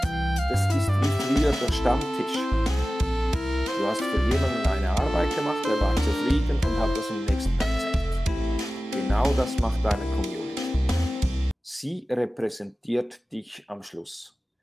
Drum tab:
RD |----------|x-x-x-x-x-|x-x-x-x-x-|x-x-x-x-x-|
HH |x-x-x-----|----------|----------|----------|
SD |------oooo|------o---|--o---o---|--o---o---|
BD |o---------|o-------o-|o-------o-|o-------o-|

RD |x-x-x-x-x-|x-x-x-x-x-|x-x-x-x-x-|
HH |----------|----------|----------|
SD |------o---|--o---o---|----o-o---|
BD |o---o---o-|o-------o-|o-------o-|